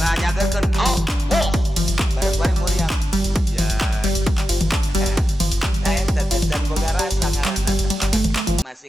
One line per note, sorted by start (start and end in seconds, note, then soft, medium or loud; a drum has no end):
0.06 0.17 G1 medium
0.06 closed hi-hat medium
0.17 0.22 G3 medium
0.17 kick loud
0.17 clap loud
0.17 closed hi-hat medium
0.17 mid tom medium
0.29 0.40 G1 medium
0.29 closed hi-hat medium
0.40 0.51 G1 loud
0.40 0.45 G3 loud
0.40 open hi-hat loud
0.52 0.63 G1 medium
0.52 closed hi-hat medium
0.63 0.68 G3 medium
0.63 kick loud
0.63 closed hi-hat medium
0.74 0.85 G1 medium
0.74 0.79 G3 medium
0.74 clap soft
0.74 closed hi-hat medium
0.86 0.96 G1 loud
0.86 0.90 F3 medium
0.86 open hi-hat loud
0.97 1.08 G1 medium
0.97 closed hi-hat medium
0.97 mid tom loud
1.08 1.15 D4 loud
1.08 kick loud
1.08 clap loud
1.08 closed hi-hat medium
1.20 1.30 G1 medium
1.20 closed hi-hat medium
1.31 1.42 G1 loud
1.31 1.36 G3 loud
1.31 open hi-hat loud
1.42 1.54 G1 medium
1.42 closed hi-hat medium
1.54 1.58 G3 medium
1.54 kick loud
1.54 closed hi-hat medium
1.54 ride medium
1.65 1.76 G1 medium
1.65 closed hi-hat medium
1.76 1.87 G1 loud
1.76 1.81 F3 medium
1.76 open hi-hat loud
1.76 mid tom loud
1.76 ride medium
1.88 1.99 G1 medium
1.88 closed hi-hat medium
1.99 2.04 G3 medium
1.99 kick loud
1.99 clap loud
1.99 closed hi-hat medium
1.99 ride medium
2.11 2.21 G1 medium
2.11 closed hi-hat medium
2.22 2.33 G1 loud
2.22 2.27 G3 loud
2.22 open hi-hat medium
2.22 ride medium
2.33 2.44 G1 medium
2.33 closed hi-hat medium
2.45 2.49 G3 medium
2.45 kick loud
2.45 closed hi-hat medium
2.45 ride medium
2.56 2.67 G1 medium
2.56 2.61 G3 medium
2.56 closed hi-hat medium
2.67 2.78 G1 loud
2.67 2.72 F3 medium
2.67 open hi-hat loud
2.67 ride medium
2.79 2.90 G1 medium
2.79 closed hi-hat medium
2.79 mid tom loud
2.90 2.97 D4 loud
2.90 kick loud
2.90 clap loud
2.90 closed hi-hat medium
2.90 ride medium
3.02 3.12 G1 medium
3.02 closed hi-hat medium
3.13 3.24 G1 loud
3.13 3.17 G3 loud
3.13 open hi-hat medium
3.13 ride medium
3.24 3.35 G1 medium
3.24 closed hi-hat medium
3.35 3.40 G3 medium
3.35 kick loud
3.35 closed hi-hat medium
3.35 ride medium
3.47 3.58 G1 medium
3.47 closed hi-hat medium
3.58 3.69 G1 loud
3.58 3.63 F3 medium
3.58 open hi-hat loud
3.58 mid tom loud
3.58 ride medium
3.70 3.81 G1 medium
3.70 closed hi-hat medium
3.81 3.86 G3 medium
3.81 kick loud
3.81 clap loud
3.81 closed hi-hat medium
3.81 ride medium
3.92 4.03 G1 medium
3.92 closed hi-hat medium
4.04 4.15 G1 loud
4.04 4.08 G3 loud
4.04 open hi-hat medium
4.04 ride medium
4.15 4.26 G1 medium
4.15 closed hi-hat medium
4.26 4.31 G3 medium
4.26 kick loud
4.26 closed hi-hat medium
4.26 ride medium
4.38 4.49 G1 medium
4.38 4.42 G3 medium
4.38 clap soft
4.38 closed hi-hat medium
4.49 4.60 G1 loud
4.49 4.54 F3 medium
4.49 open hi-hat loud
4.49 ride medium
4.61 4.72 G1 medium
4.61 closed hi-hat medium
4.61 mid tom loud
4.72 4.79 D4 loud
4.72 kick loud
4.72 clap loud
4.72 closed hi-hat medium
4.72 ride medium
4.83 4.94 G1 medium
4.83 closed hi-hat medium
4.95 5.06 G1 loud
4.95 4.99 G3 loud
4.95 open hi-hat medium
4.95 ride medium
5.06 5.17 G1 medium
5.06 closed hi-hat medium
5.17 5.22 G3 medium
5.17 kick loud
5.17 closed hi-hat medium
5.17 ride medium
5.29 5.40 G1 medium
5.29 closed hi-hat medium
5.40 5.51 G1 loud
5.40 5.45 F3 medium
5.40 open hi-hat loud
5.40 mid tom medium
5.40 ride medium
5.52 5.63 G1 medium
5.52 closed hi-hat medium
5.63 5.68 G3 medium
5.63 kick loud
5.63 clap loud
5.63 closed hi-hat medium
5.63 ride medium
5.74 5.85 G1 medium
5.74 closed hi-hat medium
5.85 5.96 G1 loud
5.85 5.90 G3 loud
5.85 open hi-hat medium
5.85 ride medium
5.97 6.08 G1 medium
5.97 closed hi-hat medium
6.08 6.13 G3 medium
6.08 kick loud
6.08 closed hi-hat medium
6.08 ride medium
6.20 6.30 G1 medium
6.20 6.24 G3 medium
6.20 closed hi-hat medium
6.31 6.42 G1 loud
6.31 6.36 F3 medium
6.31 open hi-hat loud
6.31 ride medium
6.42 6.54 G1 medium
6.42 closed hi-hat medium
6.42 mid tom loud
6.54 6.61 D4 loud
6.54 kick loud
6.54 clap loud
6.54 closed hi-hat medium
6.54 ride medium
6.65 6.76 G1 medium
6.65 closed hi-hat medium
6.76 6.87 G1 loud
6.76 6.81 G3 loud
6.76 open hi-hat medium
6.76 ride medium
6.88 6.99 G1 medium
6.88 closed hi-hat medium
6.99 7.04 G3 medium
6.99 closed hi-hat medium
6.99 ride medium
7.11 7.21 G1 medium
7.11 closed hi-hat medium
7.22 7.33 G1 loud
7.22 7.27 F3 medium
7.22 open hi-hat loud
7.22 mid tom medium
7.22 ride medium
7.33 7.44 G1 medium
7.33 closed hi-hat medium
7.45 7.49 G3 medium
7.45 clap loud
7.45 closed hi-hat medium
7.45 ride medium
7.56 7.67 G1 medium
7.56 closed hi-hat medium
7.67 7.78 G1 loud
7.67 7.72 G3 loud
7.67 open hi-hat medium
7.67 ride medium
7.79 7.90 G1 medium
7.79 closed hi-hat medium
7.90 7.95 G3 medium
7.90 closed hi-hat medium
7.90 ride medium
8.02 8.12 G1 medium
8.02 8.06 G3 medium
8.02 clap soft
8.02 closed hi-hat medium
8.13 8.24 G1 loud
8.13 8.20 A3 loud
8.13 open hi-hat loud
8.13 ride medium
8.24 8.35 G1 medium
8.24 closed hi-hat medium
8.24 mid tom medium
8.36 8.38 A3 medium
8.36 clap loud
8.36 closed hi-hat medium
8.36 ride medium
8.47 8.58 G1 medium
8.47 8.52 F3 loud
8.47 closed hi-hat medium
8.47 mid tom medium
8.58 8.62 G1 loud
8.58 8.62 G3 medium
8.58 open hi-hat medium
8.58 ride medium